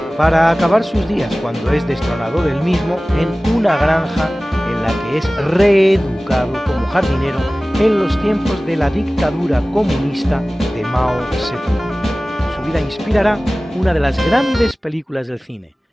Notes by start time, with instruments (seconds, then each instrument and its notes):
Already playing: steel-string acoustic guitar A#2 F3 G#3 D4, tenor saxophone C3
0.10 tenor saxophone A#2, steel-string acoustic guitar G#3 D4 F4, muted upright bass stroke, snare
0.23 upright bass A#1, steel-string acoustic guitar A#2 F3 G#3 D4 F4, kick, snare
0.46 steel-string acoustic guitar G#3 D4 F4, snare
0.53 snare
0.58 steel-string acoustic guitar A#2 F3 G#3 D4 F4, snare, hi-hat pedal
0.82 steel-string acoustic guitar G#3 D4 F4, muted upright bass stroke, snare
0.94 upright bass F1, steel-string acoustic guitar F3 G#3 D4 F4, kick, snare
1.17 steel-string acoustic guitar G#3 D4 F4, snare
1.30 steel-string acoustic guitar A#2 F3 G#3 D4 F4, snare, hi-hat pedal
1.53 steel-string acoustic guitar G#3 D4 F4, muted upright bass stroke, snare
1.66 upright bass A#1, steel-string acoustic guitar A#2 F3 G#3 D4 F4, tenor saxophone A#3, kick, snare
1.88 steel-string acoustic guitar G#3 D4 F4, tenor saxophone C#4, snare
2.01 steel-string acoustic guitar A#2 F3 G#3 D4 F4, kick, snare, hi-hat pedal
2.24 steel-string acoustic guitar G#3 D4 F4, muted upright bass stroke, snare
2.36 upright bass F2, steel-string acoustic guitar F3 G#3 D4 F4, tenor saxophone C#4, kick, snare
2.60 steel-string acoustic guitar G#3 D4 F4, tenor saxophone A#3, snare
2.67 snare
2.73 steel-string acoustic guitar A#2 F3 G#3 D4 F4, tenor saxophone G#3, kick, snare, hi-hat pedal
2.96 tenor saxophone F3, steel-string acoustic guitar G#3 D4 F4, muted upright bass stroke, snare
3.03 snare
3.08 upright bass A#1, steel-string acoustic guitar A#2 F3 G#3 D4 F4, tenor saxophone F3, kick, snare
3.31 steel-string acoustic guitar D4 F4, snare
3.36 steel-string acoustic guitar G#3
3.44 steel-string acoustic guitar A#2 F3 G#3 D4 F4, kick, snare, hi-hat pedal
3.67 tenor saxophone D4, steel-string acoustic guitar D4 F4, muted upright bass stroke, snare
3.80 upright bass F2, steel-string acoustic guitar F3 G#3 D4 F4, kick, snare
4.02 steel-string acoustic guitar G#3 D4 F4, tenor saxophone A#3, snare
4.10 snare
4.15 steel-string acoustic guitar A#2 F3 G#3 D4 F4, tenor saxophone C4, kick, snare, hi-hat pedal
4.39 steel-string acoustic guitar G#3 D4 F4, tenor saxophone D4, muted upright bass stroke, snare
4.46 snare
4.51 upright bass A#1, steel-string acoustic guitar A#2 F3 G#3 D4 F4, tenor saxophone D4, kick, snare
4.74 steel-string acoustic guitar G#3 D4 F4, snare
4.86 steel-string acoustic guitar A#2 F3 G#3 D4 F4, tenor saxophone F4, kick, snare, hi-hat pedal
5.09 steel-string acoustic guitar G#3 D4 F4, muted upright bass stroke, snare
5.22 upright bass F2, steel-string acoustic guitar F3 G#3 D4 F4, tenor saxophone A#4, kick, snare
5.45 steel-string acoustic guitar G#3 D4 F4, snare
5.53 snare
5.58 steel-string acoustic guitar A#2 F3 G#3 D4 F4, kick, snare, hi-hat pedal
5.81 steel-string acoustic guitar G#3 D4 F4, muted upright bass stroke, snare
5.89 snare
5.94 upright bass A#1, steel-string acoustic guitar A#2 F3 G#3 D4 F4, kick, snare
6.17 steel-string acoustic guitar G#3 D4 F4, muted upright bass stroke, snare
6.30 upright bass A#1, steel-string acoustic guitar A#2 F3 G#3 D4 F4, kick, snare, hi-hat pedal
6.53 steel-string acoustic guitar G#3 D4 F4, tenor saxophone D4, snare
6.66 upright bass C2, steel-string acoustic guitar F3 G#3 D4 F4, tenor saxophone C4, kick, snare
6.78 tenor saxophone F4
6.89 steel-string acoustic guitar G#3 D4 F4, tenor saxophone D4, snare
6.96 snare
7.02 upright bass D2, steel-string acoustic guitar A#2 F3 G#3 D4 F4, tenor saxophone C4, kick, snare, hi-hat pedal
7.14 tenor saxophone F4
7.25 steel-string acoustic guitar G#3 D4 F4, tenor saxophone D4, snare
7.32 snare
7.37 upright bass D#2, steel-string acoustic guitar D#3 A#3 C#4 G4, tenor saxophone C4, kick, snare
7.49 tenor saxophone F4
7.61 steel-string acoustic guitar A#3 C#4 G4, tenor saxophone D#4, snare
7.74 steel-string acoustic guitar D#3 A#3 C#4 G4, kick, snare, hi-hat pedal
7.96 steel-string acoustic guitar A#3 C#4 G4, muted upright bass stroke, snare
8.09 upright bass A#1, steel-string acoustic guitar D#3 A#3 C#4 G4, kick, snare
8.32 steel-string acoustic guitar A#3 C#4 G4, snare
8.39 snare
8.45 steel-string acoustic guitar D#3 A#3 C#4 G4, kick, snare, hi-hat pedal
8.68 steel-string acoustic guitar A#3 C#4 G4, muted upright bass stroke, snare
8.76 snare
8.81 upright bass D#2, steel-string acoustic guitar D#3 A#3 C#4 G4, kick, snare
9.03 steel-string acoustic guitar A#3 C#4 G4, snare
9.16 steel-string acoustic guitar D#3 A#3 C#4 G4, kick, snare, hi-hat pedal
9.39 steel-string acoustic guitar A#3 C#4 G4, muted upright bass stroke, snare
9.52 upright bass A#1, steel-string acoustic guitar D#3 A#3 C#4 G4, kick, snare
9.75 steel-string acoustic guitar A#3 C#4 G4, snare
9.83 snare
9.88 steel-string acoustic guitar D#3 A#3 C#4 G4, kick, snare, hi-hat pedal
10.11 steel-string acoustic guitar A#3 C#4 G4, muted upright bass stroke, snare
10.18 snare
10.24 upright bass A#1, steel-string acoustic guitar A#2 F3 G#3 D4 F4, kick, snare
10.46 steel-string acoustic guitar G#3 D4 F4, snare
10.59 steel-string acoustic guitar A#2 F3 G#3 D4 F4, kick, snare, hi-hat pedal
10.83 steel-string acoustic guitar G#3 D4 F4, tenor saxophone D4, muted upright bass stroke, snare
10.95 upright bass F1, steel-string acoustic guitar F3 G#3 D4 F4, tenor saxophone C4, kick, snare
11.08 tenor saxophone F4
11.18 steel-string acoustic guitar G#3 D4 F4, tenor saxophone D4, snare
11.26 snare
11.31 steel-string acoustic guitar A#2 F3 G#3 D4 F4, tenor saxophone C4, kick, snare, hi-hat pedal
11.44 tenor saxophone F4
11.54 steel-string acoustic guitar G#3 D4 F4, tenor saxophone D4, muted upright bass stroke, snare
11.61 snare
11.66 upright bass A#1, steel-string acoustic guitar A#2 F3 G#3 D4 F4, tenor saxophone C4, kick, snare
11.79 tenor saxophone F4
11.89 steel-string acoustic guitar G#3 D4 F4, tenor saxophone D4, snare
12.03 steel-string acoustic guitar A#2 F3 G#3 D4 F4, kick, snare, hi-hat pedal
12.26 steel-string acoustic guitar G#3 D4 F4, muted upright bass stroke, snare
12.38 upright bass F1, steel-string acoustic guitar F3 G#3 D4 F4, kick, snare
12.62 steel-string acoustic guitar G#3 D4 F4, snare
12.69 snare
12.74 steel-string acoustic guitar A#2 F3 G#3 D4 F4, kick, snare, hi-hat pedal
12.98 steel-string acoustic guitar G#3 D4 F4, muted upright bass stroke, snare
13.11 upright bass F1, steel-string acoustic guitar F2 C3 D#3 A3 C4 F4, kick, snare
13.33 steel-string acoustic guitar D#3 A3 C4 F4, snare
13.46 steel-string acoustic guitar F2 C3 D#3 A3 C4 F4, kick, snare, hi-hat pedal
13.69 steel-string acoustic guitar D#3 A3 C4 F4, muted upright bass stroke, snare
13.82 upright bass C2, steel-string acoustic guitar D#3 A3 C4 F4, kick, snare
14.05 steel-string acoustic guitar D#3 A3 C4 F4, snare
14.12 snare
14.18 steel-string acoustic guitar F2 C3 D#3 A3 C4 F4, tenor saxophone C5, kick, snare, hi-hat pedal
14.41 steel-string acoustic guitar D#3 A3 C4 F4, muted upright bass stroke, snare
14.48 snare
14.53 upright bass D#2, steel-string acoustic guitar D#3 A#3 C#4 G4, tenor saxophone A#4, kick, snare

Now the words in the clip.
para acabar sus días cuando es destronado del mismo en una granja en la que es reeducado como jardinero en los tiempos de la dictadura comunista de Mao Zedong. Su vida inspirará una de las grandes películas del cine,